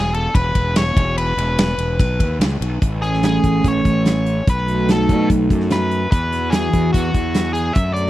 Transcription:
0.00 0.26 E1 loud
0.00 0.15 E3 loud
0.00 0.14 B3 loud
0.00 0.14 C#4 medium
0.00 0.14 G#4 medium
0.14 0.35 E3 medium
0.14 0.35 B3 medium
0.14 0.35 C#4 medium
0.14 0.36 G#4 loud
0.14 0.34 A4 medium
0.14 ride medium
0.34 0.54 E1 medium
0.34 0.55 E3 medium
0.34 0.56 C#4 medium
0.34 0.57 G#4 medium
0.34 0.76 B4 medium
0.34 kick loud
0.34 ride medium
0.55 0.92 E1 medium
0.55 0.76 E3 loud
0.55 0.76 B3 loud
0.55 0.76 C#4 loud
0.55 0.77 G#4 loud
0.55 kick medium
0.55 ride medium
0.76 0.96 E3 medium
0.76 0.96 B3 loud
0.76 0.96 C#4 loud
0.76 1.17 C#5 medium
0.76 snare loud
0.76 ride loud
0.96 1.34 E1 medium
0.96 1.16 E3 loud
0.96 1.16 B3 loud
0.96 1.17 G#4 medium
0.96 kick loud
0.96 ride medium
1.17 1.38 E3 loud
1.17 1.38 B3 loud
1.17 1.38 E4 loud
1.17 1.39 G#4 loud
1.17 2.37 B4 medium
1.17 ride loud
1.37 1.75 E1 medium
1.37 1.58 E3 medium
1.37 1.58 B3 medium
1.37 1.59 E4 medium
1.37 1.59 G#4 medium
1.37 ride medium
1.58 1.78 E3 medium
1.58 1.79 G#4 loud
1.58 snare loud
1.58 ride loud
1.78 1.97 E1 medium
1.78 1.98 E3 medium
1.78 1.99 B3 medium
1.78 1.99 E4 medium
1.78 1.99 G#4 loud
1.78 ride medium
1.99 2.18 B1 medium
1.99 2.20 E3 medium
1.99 2.21 E4 medium
1.99 2.21 G#4 medium
1.99 kick loud
1.99 ride loud
2.19 2.39 D#2 medium
2.19 2.40 E3 loud
2.19 2.41 E4 loud
2.19 2.42 G#4 loud
2.19 kick medium
2.19 ride medium
2.39 2.59 C#2 medium
2.39 2.62 E4 medium
2.39 2.62 G#4 medium
2.39 snare loud
2.39 ride medium
2.61 2.80 B1 medium
2.61 2.80 E3 medium
2.61 2.82 B3 medium
2.61 2.82 E4 medium
2.61 2.82 G#4 medium
2.61 ride medium
2.81 3.38 A1 medium
2.81 4.47 E3 medium
2.81 4.48 A3 medium
2.81 4.48 C#4 medium
2.81 4.48 G#4 medium
2.81 kick medium
2.81 closed hi-hat medium
3.02 3.24 G#4 medium
3.02 closed hi-hat soft
3.14 snare soft
3.23 3.67 G#4 medium
3.23 snare loud
3.23 closed hi-hat medium
3.44 3.62 A1 medium
3.44 kick medium
3.44 closed hi-hat medium
3.64 3.83 A1 medium
3.64 4.49 C#5 medium
3.64 kick medium
3.64 closed hi-hat medium
3.85 4.41 A1 medium
3.85 kick medium
3.85 closed hi-hat medium
4.05 snare medium
4.05 closed hi-hat medium
4.26 closed hi-hat medium
4.47 5.11 B1 medium
4.47 6.12 F#3 medium
4.47 6.13 A3 medium
4.47 6.13 D#4 medium
4.47 6.15 F#4 medium
4.47 4.91 B4 medium
4.47 kick loud
4.47 closed hi-hat medium
4.68 closed hi-hat medium
4.89 5.28 A4 medium
4.89 snare medium
4.89 closed hi-hat medium
5.09 5.28 B2 medium
5.09 kick medium
5.09 closed hi-hat medium
5.30 5.48 B1 medium
5.30 kick medium
5.30 closed hi-hat medium
5.50 6.06 F#2 medium
5.50 kick medium
5.50 closed hi-hat medium
5.60 snare soft
5.70 6.10 B4 medium
5.70 snare medium
5.70 closed hi-hat medium
5.91 closed hi-hat medium
6.11 6.67 E2 medium
6.11 7.77 E3 medium
6.11 7.77 B3 medium
6.11 7.78 E4 medium
6.11 6.54 B4 medium
6.11 kick loud
6.11 closed hi-hat medium
6.15 7.79 F#4 medium
6.33 closed hi-hat medium
6.50 6.90 G#4 medium
6.50 snare loud
6.50 closed hi-hat medium
6.73 6.92 E2 medium
6.73 kick medium
6.73 closed hi-hat medium
6.93 7.13 E2 medium
6.93 7.52 F#4 medium
6.93 kick medium
6.93 closed hi-hat medium
7.14 7.70 E2 medium
7.14 kick medium
7.14 closed hi-hat medium
7.35 snare medium
7.35 closed hi-hat medium
7.53 7.76 G#4 medium
7.53 closed hi-hat medium
7.73 8.10 F#2 loud
7.73 8.10 A3 medium
7.73 7.93 E5 medium
7.73 kick loud
7.73 closed hi-hat medium
7.79 8.10 D4 medium
7.79 8.10 F#4 medium
7.93 8.10 D5 medium
7.93 closed hi-hat medium

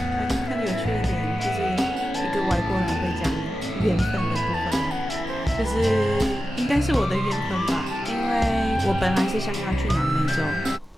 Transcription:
0.00 0.25 E2 medium
0.00 1.41 A2 medium
0.00 1.02 B3 medium
0.00 5.44 C#4 medium
0.00 10.79 E4 medium
0.00 5.43 A4 medium
0.00 5.43 B4 medium
0.00 0.49 F#5 loud
0.12 tambourine soft
0.30 1.75 C#4 medium
0.30 kick medium
0.30 snare loud
0.30 closed hi-hat medium
0.30 tambourine loud
0.48 0.86 E5 medium
0.66 2.13 E3 medium
0.66 closed hi-hat medium
0.66 tambourine medium
0.85 1.02 A1 medium
0.85 2.16 F#5 medium
0.85 tambourine soft
1.04 1.59 A2 medium
1.04 2.86 B3 medium
1.04 kick loud
1.04 closed hi-hat medium
1.04 tambourine soft
1.23 tambourine soft
1.39 4.35 E4 medium
1.39 closed hi-hat medium
1.59 1.91 E2 medium
1.59 tambourine soft
1.77 3.23 C#4 medium
1.77 snare loud
1.77 closed hi-hat medium
1.77 tambourine loud
1.96 tambourine medium
2.14 3.61 E3 medium
2.14 3.58 A5 medium
2.14 closed hi-hat medium
2.33 tambourine soft
2.50 2.89 A1 medium
2.50 4.35 A2 medium
2.50 kick loud
2.50 closed hi-hat loud
2.69 tambourine soft
2.87 3.21 E2 medium
2.87 3.97 B3 medium
2.87 closed hi-hat medium
2.87 tambourine medium
3.06 tambourine soft
3.24 4.71 C#4 medium
3.24 kick medium
3.24 snare loud
3.24 closed hi-hat medium
3.24 tambourine loud
3.61 5.09 E3 medium
3.61 snare soft
3.61 closed hi-hat medium
3.61 tambourine medium
3.80 3.97 A1 medium
3.80 tambourine soft
3.99 4.54 A2 loud
3.99 5.47 B3 medium
3.99 4.19 F#6 loud
3.99 kick loud
3.99 closed hi-hat loud
3.99 tambourine soft
4.17 4.37 C#6 medium
4.17 tambourine soft
4.35 7.30 E4 medium
4.35 4.56 B5 loud
4.35 closed hi-hat medium
4.54 4.86 E2 loud
4.54 4.73 A5 medium
4.54 tambourine soft
4.71 5.47 C#4 medium
4.71 4.92 B5 medium
4.71 snare loud
4.71 closed hi-hat medium
4.71 tambourine loud
4.91 5.11 F#5 medium
4.91 tambourine medium
5.09 6.57 E3 medium
5.09 5.27 E5 medium
5.09 closed hi-hat medium
5.27 5.45 C5 medium
5.27 tambourine soft
5.45 5.84 C2 medium
5.45 7.31 C3 medium
5.45 10.79 C4 medium
5.45 10.79 G4 medium
5.45 10.79 C5 medium
5.45 5.64 E5 loud
5.45 kick loud
5.45 closed hi-hat medium
5.65 5.82 B4 medium
5.82 6.16 G2 medium
5.82 6.92 G3 medium
5.82 6.19 C5 medium
5.82 closed hi-hat medium
5.82 tambourine medium
6.02 tambourine soft
6.19 7.66 C4 medium
6.19 kick medium
6.19 snare loud
6.19 closed hi-hat medium
6.19 tambourine loud
6.57 8.03 E3 medium
6.57 closed hi-hat medium
6.57 tambourine medium
6.76 6.92 C2 medium
6.93 7.48 C3 medium
6.93 8.77 G3 medium
6.93 7.12 D6 loud
6.93 kick loud
6.93 closed hi-hat medium
6.93 tambourine soft
7.13 7.33 C6 loud
7.13 tambourine soft
7.31 9.16 E4 medium
7.31 7.49 A5 medium
7.31 closed hi-hat medium
7.48 7.81 G2 loud
7.48 7.68 D6 loud
7.48 tambourine soft
7.67 9.15 C4 medium
7.67 7.87 C6 medium
7.67 snare loud
7.67 closed hi-hat medium
7.67 tambourine loud
7.86 8.05 A5 medium
7.86 tambourine medium
8.04 9.52 E3 medium
8.04 9.50 G5 loud
8.04 closed hi-hat medium
8.22 tambourine soft
8.41 8.80 C2 medium
8.41 10.26 C3 medium
8.41 kick loud
8.41 closed hi-hat loud
8.41 tambourine soft
8.61 tambourine soft
8.78 9.12 G2 medium
8.78 9.88 G3 medium
8.78 closed hi-hat medium
8.78 tambourine medium
8.98 tambourine soft
9.16 10.62 C4 medium
9.16 snare loud
9.16 closed hi-hat medium
9.16 tambourine loud
9.35 tambourine soft
9.53 10.79 E3 medium
9.53 closed hi-hat medium
9.53 tambourine medium
9.72 9.88 C2 medium
9.72 tambourine soft
9.89 10.46 C3 medium
9.89 10.79 G3 medium
9.89 10.29 E6 loud
9.89 kick loud
9.89 closed hi-hat loud
9.89 tambourine soft
10.10 tambourine soft
10.26 10.79 E4 medium
10.26 10.67 G6 loud
10.26 closed hi-hat medium
10.26 tambourine medium
10.46 10.78 G2 loud
10.46 tambourine soft
10.63 10.79 C4 medium
10.63 10.79 E6 loud
10.63 snare medium
10.63 tambourine loud

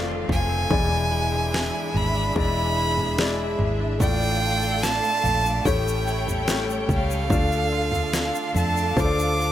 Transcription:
0.00 0.25 F1 loud
0.00 0.69 F2 medium
0.00 0.67 F3 medium
0.00 0.27 A3 medium
0.00 0.73 A3 medium
0.00 0.48 C4 medium
0.00 0.67 C4 medium
0.00 0.72 F4 medium
0.00 0.67 A4 medium
0.00 0.72 D5 medium
0.00 0.67 F5 medium
0.00 downlifter medium
0.08 0.78 F4 medium
0.28 0.67 F1 medium
0.28 0.78 A3 medium
0.28 kick medium
0.28 floor tom medium
0.32 1.99 G#5 loud
0.49 0.78 C4 medium
0.70 1.70 E1 medium
0.70 2.34 E2 medium
0.70 3.97 E3 medium
0.70 1.91 E3 medium
0.70 2.28 G#3 medium
0.70 3.97 D4 medium
0.70 2.28 E4 medium
0.70 3.97 G#4 medium
0.70 2.28 D5 medium
0.70 3.97 E5 medium
0.70 kick loud
0.70 floor tom loud
0.91 1.53 D4 medium
1.11 1.72 E4 medium
1.32 1.93 G#3 medium
1.53 2.15 D4 medium
1.53 snare loud
1.73 2.76 E4 medium
1.94 2.33 G#1 medium
1.94 2.97 G#3 medium
1.94 2.37 B5 loud
1.94 floor tom medium
2.15 2.56 D4 medium
2.35 3.55 E1 loud
2.35 4.00 E2 medium
2.35 3.14 G#3 medium
2.35 3.14 E4 medium
2.35 3.15 D5 medium
2.35 3.56 B5 loud
2.35 kick medium
2.35 floor tom medium
2.56 3.18 D4 medium
2.77 3.38 E4 medium
2.98 3.58 G#3 medium
2.98 floor tom medium
3.18 3.96 G#3 medium
3.18 3.79 D4 medium
3.18 3.97 E4 medium
3.18 3.97 D5 medium
3.18 snare loud
3.39 4.09 E4 medium
3.59 3.98 G#1 medium
3.59 4.09 G#3 medium
3.59 floor tom medium
3.80 4.09 D4 medium
3.99 4.99 A1 loud
3.99 5.20 A2 medium
3.99 5.64 A2 medium
3.99 7.27 A3 medium
3.99 5.57 A3 medium
3.99 5.57 F4 medium
3.99 5.64 A4 medium
3.99 5.63 D5 medium
3.99 5.58 D5 medium
3.99 5.63 F5 medium
3.99 4.84 G5 loud
3.99 kick loud
3.99 floor tom loud
3.99 shaker medium
4.21 4.82 D4 medium
4.21 shaker soft
4.42 5.02 F4 medium
4.62 5.24 A3 medium
4.62 shaker soft
4.83 5.44 D4 medium
4.83 5.67 A5 loud
4.83 snare loud
4.83 shaker medium
5.03 5.73 F4 medium
5.03 shaker medium
5.24 5.62 A#1 medium
5.24 6.27 A3 medium
5.24 floor tom medium
5.24 shaker soft
5.45 5.74 D4 medium
5.45 shaker soft
5.64 6.85 A1 medium
5.64 7.39 A2 medium
5.64 6.85 A2 medium
5.64 6.44 A3 medium
5.64 6.44 G4 medium
5.64 9.51 A4 medium
5.64 7.28 C#5 medium
5.64 6.44 C#5 medium
5.64 7.28 G5 medium
5.64 6.48 G5 medium
5.64 kick medium
5.64 floor tom medium
5.64 shaker medium
5.86 6.47 C#4 medium
5.86 shaker soft
6.07 6.69 E4 medium
6.07 shaker soft
6.27 6.89 G3 medium
6.27 floor tom medium
6.27 shaker soft
6.48 7.26 A3 medium
6.48 7.09 C#4 medium
6.48 7.27 G4 medium
6.48 7.27 C#5 medium
6.48 snare loud
6.48 shaker medium
6.70 shaker soft
6.89 7.27 C#2 medium
6.89 7.39 G3 medium
6.89 kick medium
6.89 floor tom medium
6.89 shaker soft
6.93 8.53 F5 loud
7.10 7.39 C#4 medium
7.10 shaker soft
7.28 8.30 D2 loud
7.28 9.51 D3 medium
7.28 8.96 D3 medium
7.28 8.51 D3 medium
7.28 8.88 A3 medium
7.28 9.51 D4 medium
7.28 8.89 F4 medium
7.28 8.89 D5 medium
7.28 9.51 F5 medium
7.28 kick loud
7.28 floor tom loud
7.28 shaker medium
7.52 8.12 D4 medium
7.52 shaker soft
7.72 8.34 F4 medium
7.92 8.55 A3 medium
7.92 floor tom medium
7.92 shaker soft
8.13 8.75 D4 medium
8.13 snare loud
8.13 shaker medium
8.35 9.39 F4 medium
8.35 shaker soft
8.55 8.94 F2 medium
8.55 9.51 A3 medium
8.55 9.01 A5 medium
8.55 floor tom medium
8.55 shaker soft
8.76 9.17 D4 medium
8.76 shaker soft
8.96 9.51 D2 medium
8.96 9.51 D3 medium
8.96 9.51 A3 medium
8.96 9.51 F4 medium
8.96 9.04 C5 medium
8.96 9.51 D6 medium
8.96 kick medium
8.96 floor tom medium
8.96 shaker medium
9.04 9.51 D5 medium
9.19 9.51 D4 medium
9.19 shaker medium
9.40 9.51 F4 medium
9.40 shaker soft

